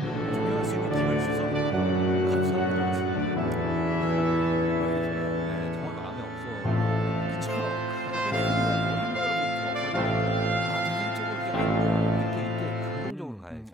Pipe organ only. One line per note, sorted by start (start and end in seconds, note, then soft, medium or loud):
0.04 3.33 A2 medium
0.04 3.33 A3 medium
0.04 3.33 D4 medium
0.04 3.33 F#4 medium
3.37 6.60 A2 medium
3.37 6.60 A3 medium
3.37 6.64 C#4 medium
3.37 6.64 A4 medium
6.64 9.89 A2 medium
6.64 9.89 A3 medium
6.64 9.91 C4 medium
6.64 9.91 F4 medium
9.93 13.11 A2 loud
9.93 13.11 A3 medium
9.93 13.11 C4 medium
9.93 13.11 F4 medium